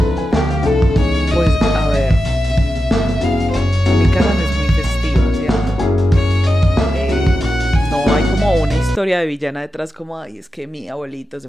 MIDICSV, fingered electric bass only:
0, 0, Header, 1, 3, 480
1, 0, Start_track
1, 0, Tempo, 645161
1, 713, Time_signature, 4, 2, 24, 8
1, 6661, End_track
2, 0, Start_track
2, 0, Title_t, "Fingered electric bass"
2, 0, Program_c, 0, 33
2, 0, Note_on_c, 0, 37, 81
2, 119, Note_off_c, 0, 37, 0
2, 243, Note_on_c, 0, 38, 91
2, 466, Note_off_c, 0, 38, 0
2, 482, Note_on_c, 0, 36, 70
2, 706, Note_off_c, 0, 36, 0
2, 716, Note_on_c, 0, 37, 82
2, 1171, Note_off_c, 0, 37, 0
2, 1199, Note_on_c, 0, 32, 86
2, 1653, Note_off_c, 0, 32, 0
2, 1680, Note_on_c, 0, 35, 88
2, 2133, Note_off_c, 0, 35, 0
2, 2159, Note_on_c, 0, 31, 88
2, 2384, Note_off_c, 0, 31, 0
2, 2397, Note_on_c, 0, 29, 66
2, 2623, Note_off_c, 0, 29, 0
2, 2638, Note_on_c, 0, 30, 93
2, 3092, Note_off_c, 0, 30, 0
2, 3116, Note_on_c, 0, 37, 82
2, 3571, Note_off_c, 0, 37, 0
2, 3598, Note_on_c, 0, 34, 89
2, 3957, Note_off_c, 0, 34, 0
2, 4075, Note_on_c, 0, 32, 90
2, 4303, Note_off_c, 0, 32, 0
2, 4316, Note_on_c, 0, 30, 82
2, 5005, Note_off_c, 0, 30, 0
2, 5039, Note_on_c, 0, 37, 82
2, 5492, Note_off_c, 0, 37, 0
2, 5520, Note_on_c, 0, 34, 88
2, 5878, Note_off_c, 0, 34, 0
2, 5994, Note_on_c, 0, 32, 83
2, 6450, Note_off_c, 0, 32, 0
2, 6473, Note_on_c, 0, 35, 97
2, 6661, Note_off_c, 0, 35, 0
2, 6661, End_track
3, 0, Start_track
3, 0, Title_t, "Muted fingered electric bass strokes"
3, 144, Note_on_c, 9, 29, 43
3, 219, Note_off_c, 9, 29, 0
3, 6661, End_track
0, 0, End_of_file